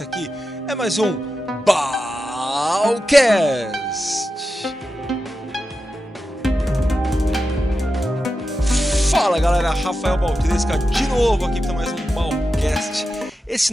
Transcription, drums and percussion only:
6.45 kick, closed hi-hat
6.67 kick, closed hi-hat
6.75 kick, closed hi-hat
6.82 closed hi-hat
6.90 closed hi-hat
7.12 kick, closed hi-hat
7.20 closed hi-hat
7.27 closed hi-hat
7.34 snare, clap, closed hi-hat
7.57 kick
7.79 closed hi-hat
8.02 closed hi-hat
8.25 closed hi-hat
8.48 open hi-hat
8.59 kick
8.70 closed hi-hat
8.93 kick, cross-stick, closed hi-hat
8.98 closed hi-hat
9.04 closed hi-hat
9.10 closed hi-hat
9.15 snare, clap, closed hi-hat
9.38 kick, closed hi-hat
9.43 closed hi-hat
9.49 closed hi-hat
9.55 closed hi-hat
9.60 cross-stick, closed hi-hat
9.68 closed hi-hat
9.75 closed hi-hat
9.83 closed hi-hat
10.05 kick, closed hi-hat
10.28 kick, closed hi-hat
10.35 kick, closed hi-hat
10.43 closed hi-hat
10.51 closed hi-hat
10.73 kick, closed hi-hat
10.81 closed hi-hat
10.88 closed hi-hat
10.95 snare, clap, closed hi-hat
11.18 kick
11.40 closed hi-hat
11.63 closed hi-hat
11.86 closed hi-hat
11.97 snare
12.08 kick, open hi-hat
12.20 kick
12.31 closed hi-hat
12.54 kick, cross-stick, closed hi-hat
12.61 closed hi-hat
12.69 closed hi-hat
12.76 snare, clap, closed hi-hat
12.84 closed hi-hat
12.91 closed hi-hat
12.99 closed hi-hat
13.06 closed hi-hat
13.14 closed hi-hat
13.21 cross-stick, closed hi-hat

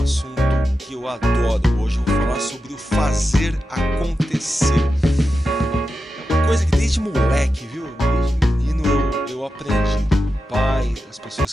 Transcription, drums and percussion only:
0.37 closed hi-hat
0.65 closed hi-hat
0.80 closed hi-hat
1.23 closed hi-hat
1.50 closed hi-hat
1.64 kick, cross-stick, closed hi-hat
2.07 cross-stick, closed hi-hat
2.35 closed hi-hat
2.50 closed hi-hat
2.92 closed hi-hat
3.20 closed hi-hat
3.34 kick, cross-stick, closed hi-hat
3.76 closed hi-hat
4.04 closed hi-hat
4.20 snare
4.33 snare
4.62 snare
4.76 snare
5.03 kick, snare
5.19 snare
5.46 floor tom
5.60 floor tom
5.74 floor tom
5.88 crash
6.30 closed hi-hat
6.59 closed hi-hat
6.72 kick, cross-stick, closed hi-hat
7.15 cross-stick, closed hi-hat
7.42 closed hi-hat
7.57 closed hi-hat
8.00 closed hi-hat
8.27 closed hi-hat
8.42 kick, cross-stick, closed hi-hat
8.84 closed hi-hat
9.12 closed hi-hat
9.27 closed hi-hat
9.70 closed hi-hat
9.97 closed hi-hat
10.12 kick, cross-stick, closed hi-hat
10.54 closed hi-hat
10.81 closed hi-hat
10.96 closed hi-hat
11.39 closed hi-hat

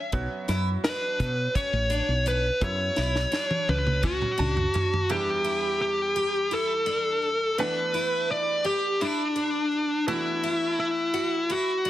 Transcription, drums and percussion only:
0.12 kick, closed hi-hat
0.49 snare, closed hi-hat
0.84 snare, closed hi-hat
1.20 kick, closed hi-hat
1.55 kick, closed hi-hat
1.92 closed hi-hat
2.27 closed hi-hat
2.61 kick, closed hi-hat
2.97 snare
3.16 snare
3.33 snare
3.51 high tom
3.69 high tom
3.87 mid tom
4.04 kick, mid tom
4.22 mid tom
4.40 mid tom
4.57 floor tom
4.75 floor tom
4.94 floor tom

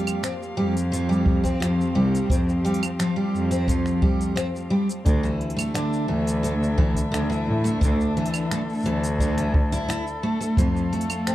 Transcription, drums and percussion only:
0.07 open hi-hat, claves, shaker
0.24 finger snap, open hi-hat, shaker
0.43 shaker
0.77 open hi-hat, shaker
0.93 open hi-hat, shaker
1.12 shaker
1.26 kick
1.44 kick, open hi-hat, shaker
1.62 finger snap, open hi-hat, shaker
1.81 shaker
2.15 open hi-hat, shaker
2.30 kick, open hi-hat, shaker
2.49 shaker
2.66 open hi-hat
2.74 open hi-hat
2.83 open hi-hat, claves, shaker
3.00 finger snap, open hi-hat, shaker
3.36 shaker
3.51 open hi-hat, shaker
3.68 kick, open hi-hat, shaker
3.86 finger snap, shaker
4.02 kick
4.21 open hi-hat, shaker
4.37 finger snap, open hi-hat, shaker
4.56 shaker
4.89 open hi-hat, shaker
5.06 kick, open hi-hat, shaker
5.24 shaker
5.41 open hi-hat
5.50 open hi-hat
5.59 open hi-hat, claves, shaker
5.75 finger snap, open hi-hat, shaker
5.93 shaker
6.27 open hi-hat, shaker
6.44 open hi-hat, shaker
6.63 shaker
6.78 kick
6.95 kick, open hi-hat, shaker
7.14 finger snap, open hi-hat, shaker
7.32 shaker
7.65 open hi-hat, shaker
7.81 kick, open hi-hat, shaker
8.01 shaker
8.17 open hi-hat
8.26 open hi-hat
8.34 open hi-hat, claves, shaker
8.51 finger snap, open hi-hat, shaker
8.70 shaker
8.73 shaker
8.75 shaker
8.77 shaker
8.80 shaker
8.83 shaker
8.85 open hi-hat, shaker
9.04 open hi-hat, shaker
9.19 kick, shaker
9.38 finger snap, open hi-hat, shaker
9.54 kick
9.72 open hi-hat, shaker
9.90 finger snap, open hi-hat, shaker
10.07 shaker
10.41 open hi-hat, shaker
10.57 kick, open hi-hat, shaker
10.77 shaker
10.93 open hi-hat
11.01 open hi-hat
11.10 open hi-hat, claves, shaker
11.27 finger snap, open hi-hat, shaker

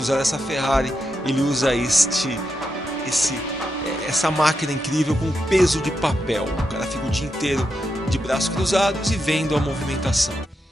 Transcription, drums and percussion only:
0.02 closed hi-hat
0.14 closed hi-hat
0.39 open hi-hat
0.51 closed hi-hat
0.63 clap, closed hi-hat
0.88 open hi-hat
1.01 closed hi-hat
1.13 closed hi-hat
1.26 cross-stick
1.38 open hi-hat
1.51 closed hi-hat
1.63 clap, closed hi-hat
1.88 open hi-hat
2.00 closed hi-hat
2.12 closed hi-hat
2.25 cross-stick
2.37 open hi-hat
2.50 closed hi-hat
2.62 clap, closed hi-hat
2.87 open hi-hat
2.99 closed hi-hat
3.12 closed hi-hat
3.24 cross-stick
3.36 open hi-hat
3.49 closed hi-hat
3.61 clap, closed hi-hat
3.86 open hi-hat
3.99 cross-stick, closed hi-hat
4.11 closed hi-hat
4.23 closed hi-hat
4.36 open hi-hat
4.48 closed hi-hat
5.10 kick, closed hi-hat, crash
5.35 open hi-hat
5.47 closed hi-hat
5.59 kick, clap, closed hi-hat
5.72 closed hi-hat
5.84 cross-stick, open hi-hat
5.97 closed hi-hat
6.09 kick, closed hi-hat
6.34 open hi-hat
6.47 closed hi-hat
6.58 kick, clap, closed hi-hat
6.71 cross-stick
6.83 open hi-hat
6.96 closed hi-hat
7.08 kick, closed hi-hat
7.33 open hi-hat
7.46 closed hi-hat
7.57 kick, clap, closed hi-hat
7.70 closed hi-hat
7.83 open hi-hat
7.95 closed hi-hat
8.07 kick, closed hi-hat
8.32 cross-stick, open hi-hat
8.45 closed hi-hat
8.57 kick, clap, closed hi-hat
8.82 open hi-hat
8.95 closed hi-hat
9.07 kick, closed hi-hat
9.31 open hi-hat
9.44 closed hi-hat
9.56 kick, clap, closed hi-hat
9.69 closed hi-hat
9.81 cross-stick, open hi-hat
9.94 closed hi-hat
10.06 kick, closed hi-hat
10.31 open hi-hat

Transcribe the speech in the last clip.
usar essa Ferrari, ele usa este, esse, é, essa máquina incrível com peso de papel. O cara fica o dia inteiro de braços cruzados e vendo a movimentação.